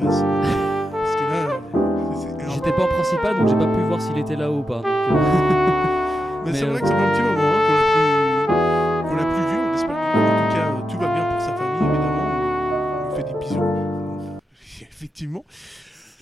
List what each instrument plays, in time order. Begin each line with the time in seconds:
0.01 grand piano G2 D3 A#3 F4
0.06 trumpet G4, grand piano A4
0.93 trumpet A4
1.47 trumpet D5
1.52 trumpet C5
1.73 grand piano E2 E3 G#3 C4 D4 G4
2.63 trumpet C5
3.17 trumpet A#4
3.39 grand piano A2 A3 C4 D#4
3.44 grand piano G4, trumpet A4
4.84 trumpet G4
5.10 grand piano D2 D3 C4
5.14 grand piano D#4 F#4, trumpet F#4
6.80 grand piano G2 D3 A#3 F4 G4, trumpet A#4
7.36 trumpet A4
8.47 grand piano E2 E3 F#4 G#4 D5, trumpet G#4
9.03 trumpet E4
9.88 trumpet D#4
10.13 grand piano A2 G3 C4 D#4 A4
10.99 trumpet F4
11.57 trumpet F#4
11.80 grand piano D2 D3
11.85 grand piano C4 D#4
11.90 grand piano F#4
12.71 grand piano D#5
12.92 grand piano D5
13.13 grand piano C5
13.34 grand piano A4
13.50 grand piano G2 D3
13.55 grand piano A#3 F4
13.61 grand piano A4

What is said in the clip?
euh, parce que là, euh, c'est- J'étais peu- pas en principal, donc j'ai pas pu voir s'il était là ou pas. Donc, euh, Mais, mais, c'est euh, vrai que ça fait un petit moment hein, qu'on l'a plus, qu'on l'a plus vu. On espère qu'en tout cas euh, tout va bien pour sa famille, évidemment. On lui, on lui fait des bisous, effectivement.